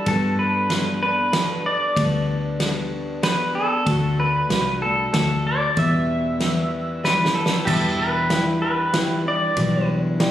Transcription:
0.06 fingered electric bass G2, steel-string acoustic guitar G3 B3 D4 A4, pedal steel guitar A4, kick, ride
0.39 pedal steel guitar B4
0.70 steel-string acoustic guitar G3 B3 D4 A4, snare, ride
1.03 steel-string acoustic guitar B3 D4 A4, pedal steel guitar B4
1.33 steel-string acoustic guitar G3 B3 D4 A4, snare, ride
1.66 pedal steel guitar D5
1.96 fingered electric bass D2, steel-string acoustic guitar G3 B3 D4 A4, kick, ride
2.60 steel-string acoustic guitar G3 B3 D4 A4, snare, ride
3.23 steel-string acoustic guitar G3 B3 D4 A4, pedal steel guitar B4, snare, ride
3.54 steel-string acoustic guitar B3 D4 A4, pedal steel guitar A4
3.85 fingered electric bass D2, steel-string acoustic guitar D3 A3 D4 F#4, kick, ride
4.20 pedal steel guitar B4
4.49 fingered electric bass C2, steel-string acoustic guitar D3 A3 D4 F#4, snare, ride
4.82 steel-string acoustic guitar A3 D4 F#4, pedal steel guitar A4
5.12 fingered electric bass D2, steel-string acoustic guitar D3 A3 D4 F#4, pedal steel guitar A4, snare, ride
5.47 pedal steel guitar D5
5.75 steel-string acoustic guitar E2 B2 E3 G3 B3 E4, fingered electric bass E2, pedal steel guitar E5, kick, ride
6.39 steel-string acoustic guitar E3 G3 B3 E4, snare, ride
7.04 steel-string acoustic guitar E3 G3 B3 E4, pedal steel guitar B4, snare
7.25 snare
7.35 pedal steel guitar A4
7.46 snare
7.65 steel-string acoustic guitar E2 B2 E3 G3 D4 E4, fingered electric bass E2, pedal steel guitar G4 A4 B4 E5, kick, crash
7.99 pedal steel guitar B4
8.29 steel-string acoustic guitar E3 G3 D4 E4, upright piano E4 G4 B4, snare, ride
8.62 pedal steel guitar B4
8.93 steel-string acoustic guitar E3 G3 D4 E4, upright piano E4 G4 B4, snare, ride
9.25 steel-string acoustic guitar E3 G3 D4 E4, pedal steel guitar D5
9.56 fingered electric bass B1, steel-string acoustic guitar E2 B2 E3 G3 D4 E4, kick, ride
10.19 steel-string acoustic guitar E3 G3 D4 E4, upright piano E4 G4 D5, snare, ride

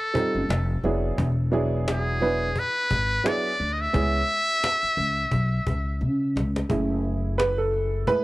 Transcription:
Already playing: muted trumpet A4
0.14 upright piano G3 C4 D#4 F4 A4, cajon bass
0.35 upright bass F#1
0.49 upright bass F1, cajon slap
0.83 upright bass F1, upright piano F#3 B3 D4 E4 G#4, cajon slap
1.18 upright bass E1, cajon bass
1.52 upright piano F#3 B3 D4 E4 G#4, cajon slap
1.88 muted trumpet G#4, cajon slap
2.21 upright piano F#3 B3 D4 E4 B4, cajon slap
2.56 muted trumpet B4, cajon bass
2.91 upright bass G#1, cajon bass
3.24 upright piano F#3 B3 D4 E4 G#4, muted trumpet D5, cajon slap
3.59 upright bass D2, cajon slap
3.73 muted trumpet D#5
3.81 muted trumpet E5
3.93 upright bass C#2, upright piano G#3 B3 C#4 E4 G#4, cajon bass
4.29 cajon slap
4.64 cajon slap
4.83 muted upright bass stroke
4.97 upright bass C#2, cajon slap
5.32 upright bass B1, cajon bass
5.67 upright bass C#2, cajon bass
6.01 upright bass C#3, cajon slap
6.36 upright bass C#2, cajon slap
6.56 cajon slap
6.69 upright bass F#1, upright piano A3 E4 G#4, cajon bass
7.05 cajon slap
7.38 upright piano B4, cajon slap
7.58 upright piano A4
7.74 cajon slap
8.07 upright piano G#3 A3 E4 B4, cajon bass

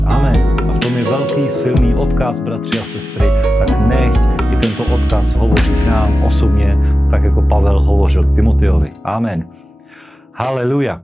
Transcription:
Already playing: analog synth bass G#1, felt piano E3 G#3 B3 C#4 F#4
0.10 nylon-string guitar E4 G#4
0.33 felt piano E3 G#3 B3 C#4 F4, nylon-string guitar F#4 A#4, kick, closed hi-hat
0.44 felt piano F#4
0.58 cross-stick
0.82 nylon-string guitar G#4 B4, snare, closed hi-hat
1.05 felt piano F#4 A#4, nylon-string guitar A#4 C#5
1.29 felt piano G#4 B4, closed hi-hat
1.54 felt piano E4 G#4
1.74 analog synth bass E1, felt piano E3 G#3 B3, kick, closed hi-hat
1.79 felt piano C#4 G#4
2.72 snare, closed hi-hat
3.20 analog synth bass G#1, nylon-string guitar C#5 E5, kick
3.43 nylon-string guitar A#4 C#5
3.65 analog synth bass B1, felt piano D3 A#3 B3, nylon-string guitar G#4 B4, closed hi-hat
3.70 felt piano D#3 C#4 F#4
3.92 analog synth bass B1, nylon-string guitar F#4 A#4
4.15 analog synth bass A#1, nylon-string guitar G#4, kick, closed hi-hat
4.39 analog synth bass B1, nylon-string guitar D#4 F#4, cross-stick
4.62 snare, closed hi-hat
4.87 analog synth bass C#2
5.10 analog synth bass A#1, closed hi-hat
5.35 analog synth bass B1
5.51 felt piano E3 B3
5.58 analog synth bass C#2, felt piano C#4, kick, snare, clap
5.63 felt piano D#4 G#4

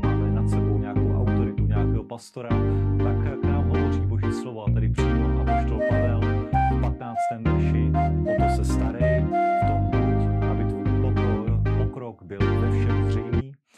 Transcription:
0.03 fingered electric bass G#1, synth keys G#3 C4 D#4 G4
0.52 synth keys G#3 C4 D#4 G4
0.96 fingered electric bass G1, synth keys G#3 C4 D#4 G4
1.27 synth keys G#3 C4 D#4 G4
1.58 fingered electric bass G#1
1.75 synth keys G#3 C4 D#4 G4
2.50 fingered electric bass G1, synth keys A#3 D4 F4 G4
2.99 synth keys A#3 D4 F4 G4
3.43 fingered electric bass F1, synth keys A#3 D4 F4 G4
3.74 synth keys A#3 D4 F4 G4
4.05 fingered electric bass G1
4.23 synth keys A#3 D4 F4 G4
4.67 fingered electric bass A#1
4.98 fingered electric bass C2, synth keys A#3 C4 D#4 G4
5.47 synth keys A#3 C4 D#4 G4, flute F5
5.78 flute D#5
5.90 fingered electric bass G1, synth keys A#3 C4 D#4 G4, flute D#5
6.21 synth keys A#3 C4 D#4 G4
6.53 fingered electric bass C2, flute G5
6.70 synth keys A#3 C4 D#4 G4
7.15 flute F5
7.45 fingered electric bass D#2, synth keys G3 C4 D#4 F4
7.94 synth keys G3 C4 D#4 F4, flute F5
8.26 flute D#5
8.38 fingered electric bass C2, synth keys G3 C4 D#4 F4, flute F5
8.69 synth keys G3 C4 D#4 F4
9.00 fingered electric bass D#2, flute D#5
9.18 synth keys G3 C4 D#4 F4
9.32 flute F5
9.62 fingered electric bass G1, synth keys G3 C4 D#4 F4
9.92 fingered electric bass G#1, synth keys G#3 C4 D#4 G4
10.41 synth keys G#3 C4 D#4 G4
10.85 fingered electric bass G1, synth keys G#3 C4 D#4 G4
11.16 synth keys G#3 C4 D#4 G4
11.47 fingered electric bass G#1
11.65 synth keys G#3 C4 D#4 G4
12.40 fingered electric bass G1, synth keys A#3 D4 F4 G4
12.89 synth keys A#3 D4 F4 G4
13.33 fingered electric bass F1, synth keys A#3 D4 F4 G4

